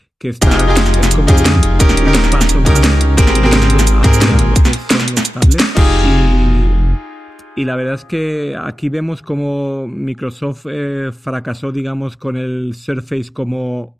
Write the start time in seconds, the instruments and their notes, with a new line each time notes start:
0.41 detuned saw bass F1, grand piano D#4 F4 G4 G#4, kick, closed hi-hat, shaker
0.51 snare, shaker
0.59 closed hi-hat
0.67 grand piano D#4 F4 G4 G#4
0.77 snare, closed hi-hat, shaker
0.86 snare, shaker
0.94 closed hi-hat
1.03 snare, shaker
1.11 closed hi-hat, shaker
1.27 detuned saw bass F2, grand piano D#4 F4 G4 G#4, kick, closed hi-hat, shaker
1.38 shaker
1.46 snare, closed hi-hat, shaker
1.55 kick
1.63 detuned saw bass F1, closed hi-hat
1.79 detuned saw bass D#1, grand piano C#4 D#4 G4 A#4, kick, closed hi-hat, shaker
1.89 snare, shaker
1.97 closed hi-hat
2.05 grand piano C#4 D#4 G4 A#4
2.15 snare, closed hi-hat, shaker
2.24 snare, shaker
2.32 closed hi-hat
2.41 snare, shaker
2.49 detuned saw bass D#1, closed hi-hat, shaker
2.65 detuned saw bass C#2, grand piano C#4 D#4 G4 A#4, kick, closed hi-hat, shaker
2.76 shaker
2.84 snare, closed hi-hat, shaker
3.01 closed hi-hat
3.17 detuned saw bass G#1, grand piano C4 G4 G#4 A#4, kick, closed hi-hat, shaker
3.27 snare, shaker
3.35 closed hi-hat
3.43 grand piano C4 G4 G#4 A#4
3.53 snare, closed hi-hat, shaker
3.62 snare, shaker
3.70 closed hi-hat
3.79 snare, shaker
3.87 closed hi-hat, shaker
4.03 detuned saw bass G#2, grand piano C4 G4 G#4 A#4, kick, closed hi-hat, shaker
4.13 shaker
4.21 snare, closed hi-hat, shaker
4.31 kick
4.39 detuned saw bass G#1, closed hi-hat
4.56 kick, closed hi-hat, shaker
4.65 snare, shaker
4.73 closed hi-hat
4.90 snare, closed hi-hat, shaker
5.00 snare, shaker
5.08 closed hi-hat
5.17 snare, shaker
5.25 closed hi-hat, shaker
5.42 kick, closed hi-hat, shaker
5.51 shaker
5.59 snare, closed hi-hat, shaker
5.75 detuned saw bass F1, grand piano D#4 F4 G4 G#4, kick, crash